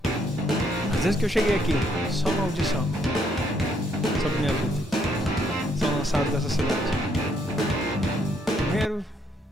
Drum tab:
HH |o-o-o-o-o-o-o-o-|o-o-o-o-o-o-o-o-|o-o-o-o-o-o-o-o-|o-o-o-o-o-o-o-o-|
SD |----o--o----o---|----o--o----o---|----o--o----o---|----o-------o---|
BD |o----o--o----o-o|o------o---o--o-|o----o--o----o-o|o------o---o--o-|

HH |o-o-o-o-o-o-o-o-|
SD |----o-------o---|
BD |o----o--o----o-o|